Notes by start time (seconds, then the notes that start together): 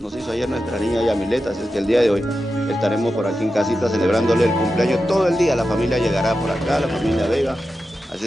0.12 E2 D#4 G#4
0.41 D#4 G#4
0.55 C#4
0.70 C#5
0.75 D#4
0.99 C#4 G#5
1.07 D#4
1.12 E5
1.27 G#4
1.38 C#4 D#4
1.56 D#4
1.70 E5
1.85 A2 C#4 D#4 G#4
2.13 G#4
2.17 C#4
2.28 C#4
2.42 C#5
2.48 C#4
2.71 C#4 G#5
2.80 C#4
2.86 E5
3.00 G#4
3.12 C#4
3.29 D#4
3.43 E5
3.58 F#2 D#4 E4 A4 A5
3.86 E4 A4
4.01 C#4
4.15 F#4 D#5
4.21 E4
4.30 E3
4.44 C#4 C#5 A5
4.54 E4
4.59 F#5
4.73 F#3 F#4
4.85 C#4 E4 C#5
5.02 D#4
5.16 E4 F#5
5.30 B1 E4 A4 A5
5.61 E4 A4
5.74 C#4
5.88 A4 C#5
5.95 E4
6.03 E3
6.18 C#4 C#5 A5
6.26 E4
6.33 F#5
6.47 A3 A4
6.59 C#4 E4 B4
6.75 E4
6.90 F#4 F#5
7.04 E2 E3 E4 C#5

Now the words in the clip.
nos hizo ayer nuestra niña Yamilet. Así es que el día de hoy estaremos por aquí en casita celebrándole el cumpleaños todo el día. La familia llegará por acá, la familia Vega. Así